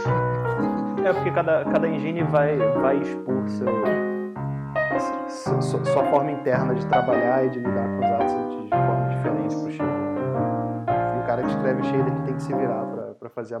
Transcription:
0.05 0.51 B1 medium
0.05 0.42 B4 medium
0.45 0.59 A#4 medium
0.57 0.96 G#3 medium
0.57 0.97 B3 medium
0.57 0.97 C#4 medium
0.57 0.97 D#4 medium
0.63 0.97 G#4 medium
0.97 1.12 G4 medium
1.13 1.60 F#1 medium
1.13 1.37 G#4 medium
1.65 2.05 G#3 medium
1.65 2.05 B3 soft
1.65 2.05 C#4 soft
1.65 2.05 D#4 medium
2.19 2.67 D#2 medium
2.60 2.75 C#5 medium
2.75 3.14 F#3 medium
2.75 3.14 C#4 medium
2.75 3.14 D#4 medium
2.75 3.64 A#4 medium
3.29 3.76 G#2 medium
3.67 3.83 C5 medium
3.82 4.22 G#3 medium
3.82 4.22 C4 medium
3.82 4.22 F#4 medium
3.82 4.20 D#5 medium
4.35 4.83 C#2 medium
4.76 4.91 D#5 medium
4.90 5.30 C4 medium
4.90 5.30 C#4 medium
4.90 5.30 D#4 medium
4.90 5.30 F4 medium
4.95 5.81 C5 medium
5.46 5.93 G#1 medium
5.46 5.93 C3 medium
5.86 6.01 C#5 medium
5.99 6.38 C4 medium
5.99 6.39 C#4 medium
5.99 6.39 D#4 soft
5.99 6.39 F4 medium
6.05 6.38 F5 medium
6.53 7.01 D#2 medium
6.53 7.01 G3 medium
6.93 7.08 F#5 loud
7.08 7.47 B3 medium
7.08 7.47 C#4 medium
7.08 7.48 D#4 medium
7.08 7.48 G4 medium
7.13 7.98 D#5 medium
7.65 8.11 G2 medium
8.02 8.17 F5 medium
8.18 8.56 B3 medium
8.18 8.57 D#4 medium
8.18 8.57 F4 medium
8.18 8.57 G4 medium
8.18 8.42 G5 medium
8.72 9.19 C2 medium
8.72 9.19 C3 medium
8.72 9.22 F3 medium
8.72 9.27 F4 loud
9.24 9.77 D#3 medium
9.24 9.65 A#3 medium
9.24 9.65 C4 soft
9.24 9.65 D4 soft
9.24 9.26 D#4 medium
9.24 9.66 D#4 medium
9.79 10.27 G1 medium
9.79 10.14 D4 medium
9.84 10.16 D3 medium
10.16 10.34 C3 medium
10.16 10.34 C4 medium
10.34 10.78 A#2 medium
10.34 10.76 A#3 medium
10.34 10.74 C4 soft
10.34 10.74 D4 soft
10.34 10.74 D#4 medium
10.88 11.36 A#1 medium
10.88 11.40 F3 medium
10.88 11.44 F4 medium
11.43 11.80 D#3 medium
11.43 11.82 G#3 medium
11.43 11.82 A#3 soft
11.43 11.79 C#4 medium
11.43 11.77 D#4 medium
11.81 12.87 C#3 medium
11.81 12.50 C#4 medium
11.97 12.44 D#2 medium
12.52 12.91 G3 medium
12.52 12.91 C4 soft
12.52 12.91 C#4 soft
12.52 12.91 D#4 soft
12.52 12.91 F4 medium

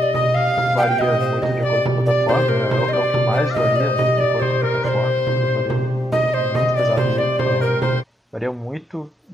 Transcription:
0.00 0.99 C3 medium
0.00 0.99 G3 medium
0.00 0.13 D5 medium
0.00 0.11 D#5 medium
0.13 0.36 D#5 medium
0.13 0.38 D#5 medium
0.13 frame drum medium
0.34 0.77 F5 medium
0.34 0.57 F5 medium
0.57 0.77 F5 medium
0.57 frame drum medium
0.77 0.85 G5 medium
0.77 0.89 G5 medium
0.83 0.90 F5 medium
0.89 1.00 G5 medium
0.89 1.03 G5 medium
0.99 6.10 C3 medium
0.99 6.10 G3 medium
0.99 1.20 D#5 medium
0.99 1.39 D#5 medium
0.99 frame drum medium
1.20 1.44 C5 medium
1.42 1.64 D#5 medium
1.42 frame drum medium
1.63 1.85 D5 medium
1.63 1.84 D5 medium
1.86 frame drum medium
2.06 2.26 D5 medium
2.06 2.27 D5 medium
2.28 2.50 C5 medium
2.28 2.68 C5 medium
2.28 frame drum medium
2.48 2.68 A#4 medium
2.69 2.90 C5 medium
2.69 2.91 C5 medium
2.69 frame drum medium
2.89 2.94 D#5 medium
2.93 3.52 D5 medium
2.93 3.31 D5 loud
3.14 frame drum medium
3.32 3.53 C5 medium
3.51 3.77 D#5 loud
3.51 3.59 F5 medium
3.56 4.22 D#5 medium
3.56 frame drum medium
3.76 3.81 D5 medium
3.80 3.96 C5 medium
3.97 4.19 D#5 medium
3.97 frame drum medium
4.18 4.41 D5 medium
4.18 4.44 D5 medium
4.40 4.63 C5 medium
4.40 frame drum medium
4.62 4.83 A#4 medium
4.62 4.86 A#4 medium
4.84 5.91 C5 medium
4.84 4.89 D5 medium
4.84 frame drum medium
4.88 5.87 C5 medium
5.27 frame drum medium
5.48 frame drum soft
5.70 frame drum medium
6.11 8.04 C3 medium
6.11 8.04 G3 medium
6.11 6.35 D#5 medium
6.11 6.36 D#5 medium
6.11 frame drum medium
6.34 6.54 C5 medium
6.34 6.58 C5 medium
6.55 6.75 D#5 medium
6.55 6.78 D#5 medium
6.55 frame drum medium
6.76 6.96 D5 medium
6.76 6.97 D5 medium
6.97 7.20 C5 medium
6.97 7.17 C5 medium
6.97 frame drum medium
7.18 7.41 D5 medium
7.18 7.38 D5 medium
7.39 7.62 C5 medium
7.39 7.60 C5 medium
7.39 frame drum medium
7.61 7.81 A#4 medium
7.82 8.02 C5 medium
7.82 frame drum medium

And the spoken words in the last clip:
varia muito de acordo com a plataforma, né? É, o- é o que mais varia, né? De acordo com a plataforma, porque varia muito pesado, do jeito, ah, varia muito